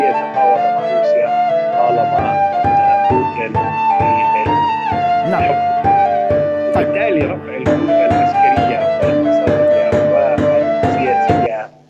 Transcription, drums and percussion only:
2.18 frame drum medium
2.41 frame drum soft
2.64 frame drum medium
2.88 frame drum soft
3.10 frame drum medium
3.54 frame drum medium
3.78 frame drum soft
4.00 frame drum medium
4.24 frame drum soft
4.46 frame drum medium
4.92 frame drum medium
5.16 frame drum soft
5.40 frame drum medium
5.61 frame drum soft
5.84 frame drum medium
6.30 frame drum medium
6.75 frame drum medium
7.21 frame drum medium
7.66 riq medium
7.66 frame drum loud
8.10 riq medium
8.10 frame drum loud
8.34 riq soft
8.56 riq medium
8.56 frame drum medium
9.02 riq medium
9.02 frame drum medium
9.47 riq medium
9.47 frame drum loud
9.70 riq soft
9.92 riq medium
9.92 frame drum loud
10.38 riq medium
10.38 frame drum medium
10.83 riq medium
10.83 frame drum loud
11.06 riq soft
11.29 riq medium
11.29 frame drum loud

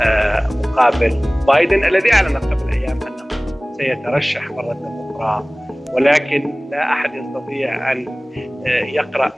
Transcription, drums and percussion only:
0.05 kick loud
0.05 low conga medium
0.05 shaker medium
0.21 shaker soft
0.34 kick medium
0.34 cross-stick medium
0.34 shaker medium
0.50 low bongo medium
0.50 shaker loud
0.63 cross-stick loud
0.63 high bongo medium
0.63 shaker medium
0.81 shaker medium
0.94 cross-stick loud
0.94 clap loud
0.94 shaker medium
1.10 low bongo medium
1.10 shaker medium
1.23 kick loud
1.23 low conga medium
1.23 shaker medium
1.41 shaker medium
1.53 low bongo medium
1.53 low conga medium
1.53 shaker soft
1.70 kick medium
1.70 cross-stick loud
1.70 shaker loud
1.83 high bongo medium
1.83 shaker medium
2.00 shaker medium
2.12 kick loud
2.12 open hi-hat medium
2.12 low bongo medium
2.12 shaker medium
2.28 high bongo soft
2.28 shaker medium
2.42 kick medium
2.42 low conga medium
2.42 shaker medium
2.59 shaker medium
2.72 kick medium
2.72 cross-stick medium
2.72 shaker medium
2.88 low bongo medium
2.88 shaker loud
3.01 cross-stick loud
3.01 high bongo medium
3.01 shaker medium
3.18 shaker medium
3.32 cross-stick loud
3.32 clap loud
3.32 shaker medium
3.47 low bongo medium
3.47 shaker medium
4.07 cross-stick loud
4.50 cross-stick medium
5.10 cross-stick medium
5.39 cross-stick loud
5.69 cross-stick medium
6.45 cross-stick loud
7.48 cross-stick medium
7.77 cross-stick medium
8.07 cross-stick loud
8.36 low conga medium
8.66 low bongo soft
8.66 low conga medium
8.83 cross-stick loud
8.96 high bongo medium
9.25 cross-stick medium
9.25 low bongo medium

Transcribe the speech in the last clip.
مقابل بايدن الذي أعلن قبل أيام أنه سيترشح مرة أخرى. ولكن لا أحد يستطيع أن آه، يقرأ